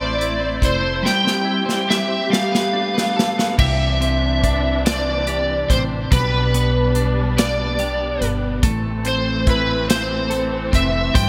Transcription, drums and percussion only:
0.21 closed hi-hat soft
0.62 kick medium
0.62 closed hi-hat soft
1.06 snare medium
1.27 snare medium
1.69 snare medium
1.90 snare medium
2.33 snare medium
2.55 snare medium
2.98 snare medium
3.19 snare medium
3.39 snare medium
3.59 kick loud
3.59 crash medium
4.02 closed hi-hat soft
4.44 kick medium
4.44 closed hi-hat soft
4.86 snare loud
4.86 closed hi-hat medium
5.27 closed hi-hat medium
5.70 kick medium
5.70 closed hi-hat medium
6.12 kick loud
6.12 closed hi-hat medium
6.54 closed hi-hat soft
6.95 closed hi-hat medium
7.38 snare loud
7.38 closed hi-hat medium
7.79 closed hi-hat soft
8.22 closed hi-hat medium
8.63 kick loud
8.63 closed hi-hat medium
9.05 closed hi-hat soft
9.47 kick loud
9.47 closed hi-hat soft
9.90 snare loud
9.90 closed hi-hat medium
10.31 closed hi-hat soft
10.73 kick medium
10.73 closed hi-hat medium
11.15 kick loud
11.15 closed hi-hat medium

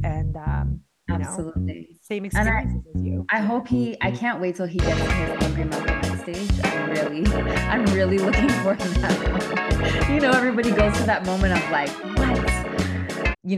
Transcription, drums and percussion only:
4.79 kick loud
4.79 crash loud
4.96 snare soft
5.10 kick medium
5.10 closed hi-hat medium
5.41 snare loud
5.41 closed hi-hat medium
5.72 snare soft
5.72 closed hi-hat medium
5.88 kick medium
6.03 closed hi-hat loud
6.34 open hi-hat medium
6.50 kick loud
6.64 snare loud
6.64 closed hi-hat loud
6.95 snare soft
6.95 closed hi-hat medium
7.26 kick loud
7.26 closed hi-hat medium
7.56 closed hi-hat medium
7.86 snare loud
7.86 closed hi-hat medium
8.18 closed hi-hat medium
8.34 kick loud
8.49 closed hi-hat loud
8.79 snare soft
8.79 open hi-hat medium
8.95 kick loud
9.10 snare loud
9.10 closed hi-hat loud
9.26 kick medium
9.40 snare soft
9.40 closed hi-hat medium
9.71 kick loud
9.71 closed hi-hat medium
9.87 snare soft
10.01 kick loud
10.01 closed hi-hat medium
10.19 snare soft
10.32 snare loud
10.32 closed hi-hat loud
10.63 snare soft
10.63 closed hi-hat medium
10.80 kick medium
10.94 closed hi-hat loud
11.24 open hi-hat medium
11.41 kick loud
11.55 snare loud
11.55 closed hi-hat loud
11.87 snare soft
11.87 closed hi-hat medium
12.17 kick loud
12.17 closed hi-hat medium
12.34 snare soft
12.48 kick loud
12.48 closed hi-hat medium
12.78 snare loud
12.78 closed hi-hat medium
13.10 closed hi-hat medium
13.26 kick loud

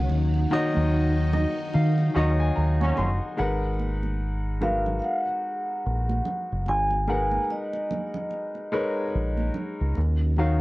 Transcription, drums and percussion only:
0.09 muted conga soft
0.34 muted conga soft
0.50 high conga medium
0.74 high conga medium
1.33 high conga medium
1.33 low conga medium
1.74 muted conga soft
1.98 muted conga soft
2.81 muted conga soft
2.81 high conga medium
2.97 high conga soft
2.97 low conga medium
3.38 muted conga soft
3.79 high conga medium
4.03 high conga medium
4.62 high conga medium
4.62 low conga medium
4.86 low conga medium
5.02 muted conga soft
6.09 muted conga soft
6.09 high conga medium
6.25 low conga medium
6.66 muted conga soft
6.91 muted conga soft
7.08 high conga medium
7.31 high conga medium
7.50 muted conga soft
7.73 muted conga soft
7.91 high conga medium
7.91 low conga medium
8.14 low conga medium
8.31 muted conga soft
8.55 muted conga soft
9.37 muted conga soft
9.37 high conga medium
9.54 low conga medium
9.95 muted conga soft
10.37 high conga medium

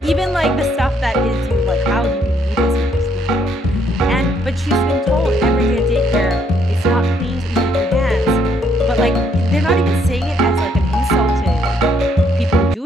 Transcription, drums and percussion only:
0.07 bombo low medium
0.07 high conga soft
0.07 long guiro medium
0.43 bombo rim medium
0.43 high conga medium
0.43 short guiro medium
0.61 short guiro medium
0.79 bombo low medium
0.79 high conga soft
0.79 long guiro medium
1.14 bombo rim medium
1.14 high conga medium
1.14 short guiro medium
1.32 short guiro medium
1.50 bombo low medium
1.50 high conga soft
1.50 long guiro medium
1.86 bombo rim medium
1.86 high conga medium
1.86 short guiro medium
2.04 short guiro medium
2.21 bombo low medium
2.21 high conga soft
2.21 long guiro medium
2.57 bombo rim medium
2.57 high conga medium
2.57 short guiro medium
2.75 short guiro medium
2.93 bombo low medium
2.93 high conga soft
2.93 long guiro medium
3.28 bombo rim medium
3.28 high conga medium
3.28 short guiro medium
3.47 short guiro medium
3.64 bombo low medium
3.64 low conga medium
3.64 long guiro medium
3.76 high conga medium
3.88 low conga medium
4.00 bombo low medium
4.00 bombo rim medium
4.00 low conga medium
4.00 short guiro medium
4.12 low conga medium
4.18 short guiro medium
4.23 low conga medium
4.35 high conga soft
4.35 long guiro medium
4.53 high conga soft
4.71 high conga loud
4.71 short guiro medium
4.89 short guiro medium
5.07 low conga medium
5.07 long guiro medium
5.42 high conga medium
5.42 low conga medium
5.42 short guiro medium
5.60 high conga medium
5.60 short guiro medium
5.78 high conga soft
5.78 long guiro medium
5.96 high conga soft
6.14 high conga loud
6.14 short guiro medium
6.32 short guiro medium
6.49 low conga medium
6.49 long guiro medium
6.85 high conga medium
6.85 low conga medium
6.85 short guiro medium
7.03 short guiro medium
7.20 high conga soft
7.20 low conga medium
7.20 long guiro medium
7.38 high conga soft
7.56 high conga loud
7.56 short guiro medium
7.74 short guiro medium
7.91 low conga medium
7.91 long guiro medium
8.27 high conga medium
8.27 low conga medium
8.27 short guiro medium
8.45 short guiro medium
8.63 high conga soft
8.63 long guiro medium
8.80 high conga soft
8.98 high conga medium
8.98 short guiro medium
9.15 high conga medium
9.15 short guiro medium
9.33 low conga medium
9.33 long guiro medium
9.51 low conga medium
9.69 low conga medium
9.69 short guiro medium
9.86 low conga medium
9.86 short guiro medium
10.04 bombo low medium
10.04 high conga soft
10.04 low conga medium
10.04 long guiro medium
10.22 high conga soft
10.39 bombo rim medium
10.39 high conga loud
10.39 short guiro medium
10.57 short guiro medium
10.75 bombo low medium
10.75 low conga medium
10.75 long guiro medium
11.10 bombo rim medium
11.10 high conga medium
11.10 low conga medium
11.10 short guiro medium
11.28 short guiro medium
11.46 bombo low medium
11.46 high conga soft
11.46 low conga medium
11.46 long guiro medium
11.63 bombo rim medium
11.63 high conga soft
11.81 bombo rim medium
11.81 high conga medium
11.81 short guiro medium
11.99 short guiro medium
12.17 bombo low medium
12.17 low conga medium
12.17 long guiro medium
12.52 bombo low medium
12.52 bombo rim medium
12.52 high conga medium
12.52 low conga medium
12.52 short guiro medium
12.71 short guiro medium

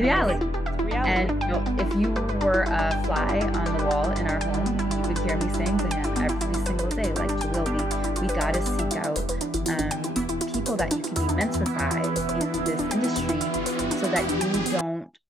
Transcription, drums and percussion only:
0.04 closed hi-hat soft
0.16 closed hi-hat soft
0.29 closed hi-hat soft
0.41 closed hi-hat medium
0.54 closed hi-hat soft
0.66 closed hi-hat medium
0.79 closed hi-hat soft
0.91 closed hi-hat medium
1.04 closed hi-hat soft
1.16 closed hi-hat medium
1.29 closed hi-hat soft
1.41 closed hi-hat medium
1.54 closed hi-hat soft
1.66 closed hi-hat soft
1.79 closed hi-hat soft
1.91 closed hi-hat medium
2.04 closed hi-hat soft
2.16 closed hi-hat soft
2.29 closed hi-hat soft
2.41 closed hi-hat medium
2.54 closed hi-hat soft
2.66 closed hi-hat medium
2.79 closed hi-hat soft
2.91 closed hi-hat medium
3.04 closed hi-hat soft
3.16 closed hi-hat soft
3.29 closed hi-hat soft
3.41 closed hi-hat medium
3.54 closed hi-hat soft
3.66 closed hi-hat soft
3.79 closed hi-hat soft
3.91 closed hi-hat medium
4.04 closed hi-hat soft
4.16 closed hi-hat soft
4.29 closed hi-hat soft
4.41 closed hi-hat medium
4.54 closed hi-hat soft
4.66 closed hi-hat medium
4.79 closed hi-hat soft
4.91 closed hi-hat medium
5.04 closed hi-hat soft
5.16 closed hi-hat medium
5.29 closed hi-hat soft
5.41 closed hi-hat medium
5.54 closed hi-hat soft
5.66 closed hi-hat soft
5.79 closed hi-hat soft
5.91 closed hi-hat medium
6.04 closed hi-hat soft
6.16 closed hi-hat soft
6.29 closed hi-hat soft
6.41 closed hi-hat medium
6.54 closed hi-hat soft
6.66 closed hi-hat medium
6.79 closed hi-hat soft
6.91 closed hi-hat medium
7.04 closed hi-hat soft
7.16 closed hi-hat medium
7.29 closed hi-hat soft
7.41 closed hi-hat medium
7.54 closed hi-hat soft
7.66 closed hi-hat medium
7.79 closed hi-hat soft
7.91 closed hi-hat medium
8.04 closed hi-hat soft
8.16 closed hi-hat medium
8.29 closed hi-hat soft
8.41 closed hi-hat medium
8.54 closed hi-hat soft
8.66 closed hi-hat medium
8.79 closed hi-hat soft
8.91 closed hi-hat medium
9.04 closed hi-hat soft
9.16 open hi-hat loud
9.29 closed hi-hat soft
9.41 closed hi-hat medium
9.54 closed hi-hat soft
9.66 open hi-hat loud
9.79 closed hi-hat soft
9.91 closed hi-hat medium
10.04 closed hi-hat soft
10.16 open hi-hat loud
10.29 closed hi-hat soft
10.41 closed hi-hat medium
10.54 closed hi-hat soft
10.66 open hi-hat loud
10.79 closed hi-hat soft
10.91 closed hi-hat medium
11.04 closed hi-hat soft
11.16 open hi-hat loud
11.29 closed hi-hat soft
11.41 closed hi-hat medium
11.54 closed hi-hat soft
11.66 open hi-hat loud
11.79 closed hi-hat soft
11.91 closed hi-hat medium
12.04 closed hi-hat soft
12.16 open hi-hat loud
12.29 closed hi-hat soft
12.41 closed hi-hat medium
12.54 closed hi-hat soft
12.66 open hi-hat loud
12.79 closed hi-hat soft
12.91 closed hi-hat medium
13.04 closed hi-hat soft
13.16 open hi-hat loud
13.29 closed hi-hat soft
13.41 closed hi-hat medium
13.54 closed hi-hat soft
13.66 open hi-hat loud
13.79 closed hi-hat soft
13.91 closed hi-hat medium
14.04 closed hi-hat soft
14.16 open hi-hat loud
14.29 closed hi-hat soft
14.41 closed hi-hat medium
14.54 closed hi-hat soft
14.66 open hi-hat loud

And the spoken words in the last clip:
reality. Is. It's reality. And you know, if you were a fly on the wall in our home, you would hear me saying to him every single day, like, Jaleel, we we gotta seek out um people that you can be mentored by in this industry so that you don't